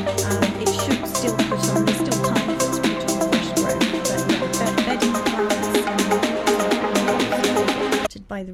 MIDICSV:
0, 0, Header, 1, 5, 480
1, 0, Start_track
1, 0, Tempo, 483871
1, 900, Time_signature, 4, 2, 24, 8
1, 8003, End_track
2, 0, Start_track
2, 0, Title_t, "Synth arpeggio sound"
2, 0, Program_c, 0, 84
2, 64, Note_on_c, 0, 74, 106
2, 105, Note_off_c, 0, 74, 0
2, 179, Note_on_c, 0, 67, 74
2, 254, Note_off_c, 0, 67, 0
2, 303, Note_on_c, 0, 67, 101
2, 373, Note_off_c, 0, 67, 0
2, 419, Note_on_c, 0, 74, 99
2, 464, Note_off_c, 0, 74, 0
2, 544, Note_on_c, 0, 67, 75
2, 613, Note_off_c, 0, 67, 0
2, 660, Note_on_c, 0, 67, 106
2, 734, Note_off_c, 0, 67, 0
2, 784, Note_on_c, 0, 74, 102
2, 826, Note_off_c, 0, 74, 0
2, 900, Note_on_c, 0, 64, 83
2, 974, Note_off_c, 0, 64, 0
2, 1024, Note_on_c, 0, 64, 100
2, 1093, Note_off_c, 0, 64, 0
2, 1140, Note_on_c, 0, 72, 98
2, 1184, Note_off_c, 0, 72, 0
2, 1263, Note_on_c, 0, 64, 78
2, 1333, Note_off_c, 0, 64, 0
2, 1379, Note_on_c, 0, 64, 100
2, 1454, Note_off_c, 0, 64, 0
2, 1503, Note_on_c, 0, 72, 97
2, 1545, Note_off_c, 0, 72, 0
2, 1619, Note_on_c, 0, 64, 76
2, 1694, Note_off_c, 0, 64, 0
2, 1743, Note_on_c, 0, 64, 109
2, 1813, Note_off_c, 0, 64, 0
2, 1859, Note_on_c, 0, 72, 98
2, 1904, Note_off_c, 0, 72, 0
2, 1983, Note_on_c, 0, 64, 79
2, 2053, Note_off_c, 0, 64, 0
2, 2100, Note_on_c, 0, 64, 97
2, 2174, Note_off_c, 0, 64, 0
2, 2223, Note_on_c, 0, 72, 98
2, 2265, Note_off_c, 0, 72, 0
2, 2340, Note_on_c, 0, 64, 85
2, 2414, Note_off_c, 0, 64, 0
2, 2463, Note_on_c, 0, 64, 99
2, 2533, Note_off_c, 0, 64, 0
2, 2579, Note_on_c, 0, 72, 105
2, 2624, Note_off_c, 0, 72, 0
2, 2703, Note_on_c, 0, 64, 78
2, 2773, Note_off_c, 0, 64, 0
2, 2819, Note_on_c, 0, 64, 104
2, 2894, Note_off_c, 0, 64, 0
2, 2944, Note_on_c, 0, 72, 105
2, 2985, Note_off_c, 0, 72, 0
2, 3060, Note_on_c, 0, 64, 77
2, 3134, Note_off_c, 0, 64, 0
2, 3184, Note_on_c, 0, 64, 104
2, 3253, Note_off_c, 0, 64, 0
2, 3300, Note_on_c, 0, 72, 101
2, 3344, Note_off_c, 0, 72, 0
2, 3424, Note_on_c, 0, 64, 75
2, 3493, Note_off_c, 0, 64, 0
2, 3540, Note_on_c, 0, 64, 102
2, 3614, Note_off_c, 0, 64, 0
2, 3664, Note_on_c, 0, 72, 103
2, 3705, Note_off_c, 0, 72, 0
2, 3780, Note_on_c, 0, 64, 82
2, 3854, Note_off_c, 0, 64, 0
2, 3903, Note_on_c, 0, 64, 103
2, 3973, Note_off_c, 0, 64, 0
2, 4019, Note_on_c, 0, 72, 101
2, 4064, Note_off_c, 0, 72, 0
2, 4144, Note_on_c, 0, 64, 73
2, 4213, Note_off_c, 0, 64, 0
2, 4260, Note_on_c, 0, 64, 102
2, 4334, Note_off_c, 0, 64, 0
2, 4383, Note_on_c, 0, 72, 105
2, 4425, Note_off_c, 0, 72, 0
2, 4500, Note_on_c, 0, 64, 78
2, 4574, Note_off_c, 0, 64, 0
2, 4624, Note_on_c, 0, 64, 101
2, 4693, Note_off_c, 0, 64, 0
2, 4739, Note_on_c, 0, 75, 105
2, 4784, Note_off_c, 0, 75, 0
2, 4864, Note_on_c, 0, 68, 78
2, 4933, Note_off_c, 0, 68, 0
2, 4980, Note_on_c, 0, 68, 104
2, 5054, Note_off_c, 0, 68, 0
2, 5103, Note_on_c, 0, 75, 103
2, 5145, Note_off_c, 0, 75, 0
2, 5220, Note_on_c, 0, 68, 82
2, 5294, Note_off_c, 0, 68, 0
2, 5344, Note_on_c, 0, 68, 101
2, 5413, Note_off_c, 0, 68, 0
2, 5459, Note_on_c, 0, 75, 106
2, 5504, Note_off_c, 0, 75, 0
2, 5583, Note_on_c, 0, 68, 81
2, 5653, Note_off_c, 0, 68, 0
2, 5699, Note_on_c, 0, 68, 102
2, 5774, Note_off_c, 0, 68, 0
2, 5824, Note_on_c, 0, 75, 103
2, 5865, Note_off_c, 0, 75, 0
2, 5940, Note_on_c, 0, 68, 72
2, 6014, Note_off_c, 0, 68, 0
2, 6064, Note_on_c, 0, 68, 100
2, 6133, Note_off_c, 0, 68, 0
2, 6180, Note_on_c, 0, 75, 103
2, 6224, Note_off_c, 0, 75, 0
2, 6304, Note_on_c, 0, 68, 78
2, 6373, Note_off_c, 0, 68, 0
2, 6419, Note_on_c, 0, 68, 106
2, 6494, Note_off_c, 0, 68, 0
2, 6544, Note_on_c, 0, 75, 105
2, 6585, Note_off_c, 0, 75, 0
2, 6659, Note_on_c, 0, 68, 84
2, 6734, Note_off_c, 0, 68, 0
2, 6783, Note_on_c, 0, 68, 100
2, 6853, Note_off_c, 0, 68, 0
2, 6899, Note_on_c, 0, 75, 101
2, 6944, Note_off_c, 0, 75, 0
2, 7023, Note_on_c, 0, 68, 78
2, 7093, Note_off_c, 0, 68, 0
2, 7139, Note_on_c, 0, 68, 99
2, 7214, Note_off_c, 0, 68, 0
2, 7263, Note_on_c, 0, 75, 97
2, 7305, Note_off_c, 0, 75, 0
2, 7379, Note_on_c, 0, 68, 78
2, 7454, Note_off_c, 0, 68, 0
2, 7504, Note_on_c, 0, 68, 107
2, 7573, Note_off_c, 0, 68, 0
2, 7620, Note_on_c, 0, 75, 103
2, 7664, Note_off_c, 0, 75, 0
2, 7743, Note_on_c, 0, 68, 77
2, 7813, Note_off_c, 0, 68, 0
2, 7859, Note_on_c, 0, 68, 97
2, 7934, Note_off_c, 0, 68, 0
2, 8003, End_track
3, 0, Start_track
3, 0, Title_t, "Analog synth pad"
3, 0, Program_c, 1, 89
3, 0, Note_on_c, 1, 43, 82
3, 0, Note_on_c, 1, 55, 79
3, 0, Note_on_c, 1, 64, 76
3, 0, Note_on_c, 1, 70, 87
3, 861, Note_off_c, 1, 43, 0
3, 861, Note_off_c, 1, 70, 0
3, 900, Note_on_c, 1, 48, 84
3, 900, Note_on_c, 1, 72, 93
3, 4700, Note_off_c, 1, 55, 0
3, 4700, Note_off_c, 1, 64, 0
3, 4702, Note_off_c, 1, 48, 0
3, 4739, Note_on_c, 1, 56, 77
3, 4739, Note_on_c, 1, 63, 76
3, 4740, Note_on_c, 1, 44, 83
3, 8003, Note_off_c, 1, 44, 0
3, 8003, Note_off_c, 1, 56, 0
3, 8003, Note_off_c, 1, 63, 0
3, 8003, Note_off_c, 1, 72, 0
3, 8003, End_track
4, 0, Start_track
4, 0, Title_t, "Riser"
4, 0, Program_c, 2, 103
4, 0, Note_on_c, 2, 60, 78
4, 8003, Note_off_c, 2, 60, 0
4, 8003, End_track
5, 0, Start_track
5, 0, Title_t, "Drums"
5, 67, Note_on_c, 9, 38, 45
5, 166, Note_off_c, 9, 38, 0
5, 179, Note_on_c, 9, 46, 108
5, 179, Note_on_c, 9, 82, 80
5, 181, Note_on_c, 9, 42, 62
5, 279, Note_off_c, 9, 46, 0
5, 279, Note_off_c, 9, 82, 0
5, 280, Note_off_c, 9, 42, 0
5, 298, Note_on_c, 9, 42, 46
5, 303, Note_on_c, 9, 82, 61
5, 397, Note_off_c, 9, 42, 0
5, 403, Note_off_c, 9, 82, 0
5, 418, Note_on_c, 9, 42, 81
5, 419, Note_on_c, 9, 36, 123
5, 419, Note_on_c, 9, 38, 56
5, 419, Note_on_c, 9, 82, 58
5, 420, Note_off_c, 9, 38, 0
5, 420, Note_on_c, 9, 38, 127
5, 517, Note_off_c, 9, 42, 0
5, 519, Note_off_c, 9, 36, 0
5, 519, Note_off_c, 9, 38, 0
5, 519, Note_off_c, 9, 82, 0
5, 535, Note_on_c, 9, 42, 43
5, 634, Note_off_c, 9, 42, 0
5, 659, Note_on_c, 9, 46, 103
5, 659, Note_on_c, 9, 82, 77
5, 664, Note_on_c, 9, 42, 72
5, 758, Note_off_c, 9, 46, 0
5, 758, Note_off_c, 9, 82, 0
5, 763, Note_off_c, 9, 42, 0
5, 780, Note_on_c, 9, 38, 49
5, 783, Note_on_c, 9, 82, 56
5, 879, Note_off_c, 9, 38, 0
5, 883, Note_off_c, 9, 82, 0
5, 897, Note_on_c, 9, 42, 84
5, 899, Note_on_c, 9, 38, 57
5, 899, Note_on_c, 9, 82, 57
5, 900, Note_on_c, 9, 36, 126
5, 996, Note_off_c, 9, 42, 0
5, 999, Note_off_c, 9, 36, 0
5, 999, Note_off_c, 9, 38, 0
5, 999, Note_off_c, 9, 82, 0
5, 1139, Note_on_c, 9, 46, 108
5, 1139, Note_on_c, 9, 82, 77
5, 1140, Note_on_c, 9, 42, 63
5, 1239, Note_off_c, 9, 46, 0
5, 1239, Note_off_c, 9, 82, 0
5, 1240, Note_off_c, 9, 42, 0
5, 1263, Note_on_c, 9, 82, 56
5, 1363, Note_off_c, 9, 82, 0
5, 1376, Note_on_c, 9, 38, 114
5, 1379, Note_on_c, 9, 42, 76
5, 1380, Note_off_c, 9, 38, 0
5, 1380, Note_on_c, 9, 36, 127
5, 1380, Note_on_c, 9, 38, 59
5, 1380, Note_on_c, 9, 82, 57
5, 1478, Note_off_c, 9, 42, 0
5, 1479, Note_off_c, 9, 36, 0
5, 1479, Note_off_c, 9, 38, 0
5, 1479, Note_off_c, 9, 82, 0
5, 1617, Note_on_c, 9, 42, 65
5, 1620, Note_on_c, 9, 46, 110
5, 1620, Note_on_c, 9, 82, 80
5, 1716, Note_off_c, 9, 42, 0
5, 1719, Note_off_c, 9, 46, 0
5, 1719, Note_off_c, 9, 82, 0
5, 1744, Note_on_c, 9, 82, 59
5, 1843, Note_off_c, 9, 82, 0
5, 1856, Note_on_c, 9, 42, 83
5, 1860, Note_on_c, 9, 36, 124
5, 1860, Note_on_c, 9, 38, 62
5, 1860, Note_on_c, 9, 82, 56
5, 1955, Note_off_c, 9, 42, 0
5, 1959, Note_off_c, 9, 36, 0
5, 1959, Note_off_c, 9, 38, 0
5, 1959, Note_off_c, 9, 82, 0
5, 2096, Note_on_c, 9, 42, 71
5, 2100, Note_on_c, 9, 46, 106
5, 2100, Note_on_c, 9, 82, 75
5, 2195, Note_off_c, 9, 42, 0
5, 2199, Note_off_c, 9, 46, 0
5, 2199, Note_off_c, 9, 82, 0
5, 2224, Note_on_c, 9, 82, 57
5, 2323, Note_off_c, 9, 82, 0
5, 2333, Note_on_c, 9, 42, 87
5, 2339, Note_on_c, 9, 38, 116
5, 2340, Note_off_c, 9, 38, 0
5, 2340, Note_on_c, 9, 36, 127
5, 2340, Note_on_c, 9, 38, 61
5, 2340, Note_on_c, 9, 82, 57
5, 2432, Note_off_c, 9, 42, 0
5, 2439, Note_off_c, 9, 36, 0
5, 2439, Note_off_c, 9, 38, 0
5, 2439, Note_off_c, 9, 82, 0
5, 2460, Note_on_c, 9, 38, 39
5, 2559, Note_off_c, 9, 38, 0
5, 2580, Note_on_c, 9, 42, 68
5, 2580, Note_on_c, 9, 46, 107
5, 2580, Note_on_c, 9, 82, 77
5, 2679, Note_off_c, 9, 42, 0
5, 2679, Note_off_c, 9, 46, 0
5, 2679, Note_off_c, 9, 82, 0
5, 2704, Note_on_c, 9, 82, 57
5, 2803, Note_off_c, 9, 82, 0
5, 2809, Note_on_c, 9, 42, 95
5, 2820, Note_on_c, 9, 36, 124
5, 2820, Note_on_c, 9, 38, 64
5, 2820, Note_on_c, 9, 82, 55
5, 2908, Note_off_c, 9, 42, 0
5, 2919, Note_off_c, 9, 36, 0
5, 2919, Note_off_c, 9, 38, 0
5, 2919, Note_off_c, 9, 82, 0
5, 3059, Note_on_c, 9, 46, 104
5, 3059, Note_on_c, 9, 82, 75
5, 3061, Note_on_c, 9, 42, 67
5, 3159, Note_off_c, 9, 46, 0
5, 3159, Note_off_c, 9, 82, 0
5, 3160, Note_off_c, 9, 42, 0
5, 3183, Note_on_c, 9, 82, 55
5, 3283, Note_off_c, 9, 82, 0
5, 3298, Note_on_c, 9, 42, 80
5, 3299, Note_on_c, 9, 38, 67
5, 3299, Note_on_c, 9, 82, 55
5, 3300, Note_on_c, 9, 36, 126
5, 3397, Note_off_c, 9, 42, 0
5, 3398, Note_off_c, 9, 38, 0
5, 3398, Note_off_c, 9, 82, 0
5, 3399, Note_off_c, 9, 36, 0
5, 3426, Note_on_c, 9, 42, 40
5, 3525, Note_off_c, 9, 42, 0
5, 3535, Note_on_c, 9, 42, 67
5, 3539, Note_on_c, 9, 46, 112
5, 3539, Note_on_c, 9, 82, 78
5, 3634, Note_off_c, 9, 42, 0
5, 3638, Note_off_c, 9, 46, 0
5, 3638, Note_off_c, 9, 82, 0
5, 3663, Note_on_c, 9, 82, 56
5, 3762, Note_off_c, 9, 82, 0
5, 3779, Note_on_c, 9, 38, 68
5, 3779, Note_on_c, 9, 42, 93
5, 3779, Note_on_c, 9, 82, 55
5, 3780, Note_on_c, 9, 36, 124
5, 3878, Note_off_c, 9, 42, 0
5, 3879, Note_off_c, 9, 36, 0
5, 3879, Note_off_c, 9, 38, 0
5, 3879, Note_off_c, 9, 82, 0
5, 3902, Note_on_c, 9, 38, 48
5, 4002, Note_off_c, 9, 38, 0
5, 4019, Note_on_c, 9, 46, 106
5, 4019, Note_on_c, 9, 82, 73
5, 4028, Note_on_c, 9, 42, 65
5, 4118, Note_off_c, 9, 46, 0
5, 4118, Note_off_c, 9, 82, 0
5, 4127, Note_off_c, 9, 42, 0
5, 4143, Note_on_c, 9, 82, 57
5, 4145, Note_on_c, 9, 42, 41
5, 4242, Note_off_c, 9, 82, 0
5, 4244, Note_off_c, 9, 42, 0
5, 4256, Note_on_c, 9, 38, 124
5, 4259, Note_off_c, 9, 38, 0
5, 4259, Note_on_c, 9, 38, 70
5, 4259, Note_on_c, 9, 82, 54
5, 4260, Note_on_c, 9, 36, 123
5, 4260, Note_on_c, 9, 42, 94
5, 4359, Note_off_c, 9, 36, 0
5, 4359, Note_off_c, 9, 38, 0
5, 4359, Note_off_c, 9, 42, 0
5, 4359, Note_off_c, 9, 82, 0
5, 4386, Note_on_c, 9, 42, 48
5, 4485, Note_off_c, 9, 42, 0
5, 4499, Note_on_c, 9, 46, 101
5, 4499, Note_on_c, 9, 82, 77
5, 4500, Note_on_c, 9, 42, 67
5, 4598, Note_off_c, 9, 46, 0
5, 4598, Note_off_c, 9, 82, 0
5, 4599, Note_off_c, 9, 42, 0
5, 4620, Note_on_c, 9, 38, 49
5, 4623, Note_on_c, 9, 82, 53
5, 4719, Note_off_c, 9, 38, 0
5, 4722, Note_off_c, 9, 82, 0
5, 4739, Note_on_c, 9, 38, 72
5, 4739, Note_on_c, 9, 82, 53
5, 4740, Note_on_c, 9, 36, 119
5, 4743, Note_on_c, 9, 42, 84
5, 4838, Note_off_c, 9, 38, 0
5, 4838, Note_off_c, 9, 82, 0
5, 4839, Note_off_c, 9, 36, 0
5, 4842, Note_off_c, 9, 42, 0
5, 4863, Note_on_c, 9, 77, 51
5, 4962, Note_off_c, 9, 77, 0
5, 4978, Note_on_c, 9, 42, 71
5, 4979, Note_on_c, 9, 38, 72
5, 4979, Note_on_c, 9, 46, 102
5, 4979, Note_on_c, 9, 82, 71
5, 5077, Note_off_c, 9, 42, 0
5, 5078, Note_off_c, 9, 38, 0
5, 5078, Note_off_c, 9, 46, 0
5, 5078, Note_off_c, 9, 82, 0
5, 5103, Note_on_c, 9, 82, 54
5, 5202, Note_off_c, 9, 82, 0
5, 5215, Note_on_c, 9, 42, 78
5, 5219, Note_on_c, 9, 38, 76
5, 5219, Note_on_c, 9, 77, 77
5, 5219, Note_on_c, 9, 82, 53
5, 5220, Note_off_c, 9, 38, 0
5, 5220, Note_on_c, 9, 36, 124
5, 5220, Note_on_c, 9, 38, 106
5, 5315, Note_off_c, 9, 42, 0
5, 5318, Note_off_c, 9, 77, 0
5, 5318, Note_off_c, 9, 82, 0
5, 5319, Note_off_c, 9, 36, 0
5, 5320, Note_off_c, 9, 38, 0
5, 5458, Note_on_c, 9, 42, 73
5, 5459, Note_on_c, 9, 38, 80
5, 5459, Note_on_c, 9, 46, 110
5, 5459, Note_on_c, 9, 77, 52
5, 5459, Note_on_c, 9, 82, 75
5, 5557, Note_off_c, 9, 42, 0
5, 5558, Note_off_c, 9, 38, 0
5, 5558, Note_off_c, 9, 46, 0
5, 5558, Note_off_c, 9, 77, 0
5, 5558, Note_off_c, 9, 82, 0
5, 5583, Note_on_c, 9, 82, 56
5, 5682, Note_off_c, 9, 82, 0
5, 5699, Note_on_c, 9, 36, 116
5, 5699, Note_on_c, 9, 38, 78
5, 5699, Note_on_c, 9, 82, 53
5, 5702, Note_on_c, 9, 42, 79
5, 5798, Note_off_c, 9, 38, 0
5, 5798, Note_off_c, 9, 82, 0
5, 5799, Note_off_c, 9, 36, 0
5, 5802, Note_off_c, 9, 42, 0
5, 5823, Note_on_c, 9, 77, 70
5, 5922, Note_off_c, 9, 77, 0
5, 5939, Note_on_c, 9, 38, 79
5, 5939, Note_on_c, 9, 46, 103
5, 5939, Note_on_c, 9, 82, 74
5, 5942, Note_on_c, 9, 42, 72
5, 6038, Note_off_c, 9, 38, 0
5, 6038, Note_off_c, 9, 46, 0
5, 6038, Note_off_c, 9, 82, 0
5, 6041, Note_off_c, 9, 42, 0
5, 6063, Note_on_c, 9, 77, 51
5, 6063, Note_on_c, 9, 82, 55
5, 6162, Note_off_c, 9, 77, 0
5, 6162, Note_off_c, 9, 82, 0
5, 6176, Note_on_c, 9, 38, 120
5, 6179, Note_off_c, 9, 38, 0
5, 6179, Note_on_c, 9, 36, 118
5, 6179, Note_on_c, 9, 38, 78
5, 6179, Note_on_c, 9, 82, 51
5, 6181, Note_on_c, 9, 42, 96
5, 6278, Note_off_c, 9, 38, 0
5, 6278, Note_off_c, 9, 82, 0
5, 6279, Note_off_c, 9, 36, 0
5, 6280, Note_off_c, 9, 42, 0
5, 6304, Note_on_c, 9, 38, 42
5, 6403, Note_off_c, 9, 38, 0
5, 6417, Note_on_c, 9, 42, 70
5, 6419, Note_on_c, 9, 38, 78
5, 6419, Note_on_c, 9, 46, 102
5, 6419, Note_on_c, 9, 77, 71
5, 6419, Note_on_c, 9, 82, 74
5, 6516, Note_off_c, 9, 42, 0
5, 6518, Note_off_c, 9, 38, 0
5, 6518, Note_off_c, 9, 46, 0
5, 6518, Note_off_c, 9, 77, 0
5, 6518, Note_off_c, 9, 82, 0
5, 6543, Note_on_c, 9, 82, 52
5, 6642, Note_off_c, 9, 82, 0
5, 6654, Note_on_c, 9, 42, 97
5, 6659, Note_on_c, 9, 36, 118
5, 6659, Note_on_c, 9, 38, 79
5, 6659, Note_on_c, 9, 77, 52
5, 6659, Note_on_c, 9, 82, 51
5, 6753, Note_off_c, 9, 42, 0
5, 6758, Note_off_c, 9, 38, 0
5, 6758, Note_off_c, 9, 77, 0
5, 6758, Note_off_c, 9, 82, 0
5, 6759, Note_off_c, 9, 36, 0
5, 6899, Note_on_c, 9, 38, 83
5, 6899, Note_on_c, 9, 46, 103
5, 6899, Note_on_c, 9, 82, 76
5, 6900, Note_on_c, 9, 42, 67
5, 6998, Note_off_c, 9, 38, 0
5, 6998, Note_off_c, 9, 46, 0
5, 6998, Note_off_c, 9, 82, 0
5, 6999, Note_off_c, 9, 42, 0
5, 7023, Note_on_c, 9, 77, 78
5, 7023, Note_on_c, 9, 82, 53
5, 7122, Note_off_c, 9, 77, 0
5, 7122, Note_off_c, 9, 82, 0
5, 7139, Note_on_c, 9, 36, 119
5, 7139, Note_on_c, 9, 38, 84
5, 7139, Note_on_c, 9, 82, 53
5, 7140, Note_on_c, 9, 42, 79
5, 7142, Note_off_c, 9, 38, 0
5, 7142, Note_on_c, 9, 38, 106
5, 7238, Note_off_c, 9, 82, 0
5, 7239, Note_off_c, 9, 36, 0
5, 7239, Note_off_c, 9, 42, 0
5, 7241, Note_off_c, 9, 38, 0
5, 7263, Note_on_c, 9, 42, 48
5, 7263, Note_on_c, 9, 77, 51
5, 7362, Note_off_c, 9, 42, 0
5, 7362, Note_off_c, 9, 77, 0
5, 7377, Note_on_c, 9, 42, 65
5, 7379, Note_on_c, 9, 38, 85
5, 7379, Note_on_c, 9, 46, 104
5, 7379, Note_on_c, 9, 82, 74
5, 7476, Note_off_c, 9, 42, 0
5, 7478, Note_off_c, 9, 38, 0
5, 7478, Note_off_c, 9, 46, 0
5, 7478, Note_off_c, 9, 82, 0
5, 7503, Note_on_c, 9, 82, 54
5, 7602, Note_off_c, 9, 82, 0
5, 7619, Note_on_c, 9, 36, 118
5, 7619, Note_on_c, 9, 38, 89
5, 7619, Note_on_c, 9, 77, 79
5, 7619, Note_on_c, 9, 82, 53
5, 7621, Note_on_c, 9, 42, 93
5, 7718, Note_off_c, 9, 38, 0
5, 7718, Note_off_c, 9, 77, 0
5, 7718, Note_off_c, 9, 82, 0
5, 7719, Note_off_c, 9, 36, 0
5, 7720, Note_off_c, 9, 42, 0
5, 7747, Note_on_c, 9, 38, 43
5, 7847, Note_off_c, 9, 38, 0
5, 7854, Note_on_c, 9, 42, 76
5, 7859, Note_on_c, 9, 38, 82
5, 7859, Note_on_c, 9, 46, 97
5, 7859, Note_on_c, 9, 77, 51
5, 7859, Note_on_c, 9, 82, 70
5, 7953, Note_off_c, 9, 42, 0
5, 7958, Note_off_c, 9, 38, 0
5, 7958, Note_off_c, 9, 46, 0
5, 7958, Note_off_c, 9, 77, 0
5, 7958, Note_off_c, 9, 82, 0
5, 8003, End_track
0, 0, End_of_file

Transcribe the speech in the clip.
um, it should still put on. There's still time for it to put on fresh growth. But yeah, be- bedding plants and sort of annuals, if they get battered by the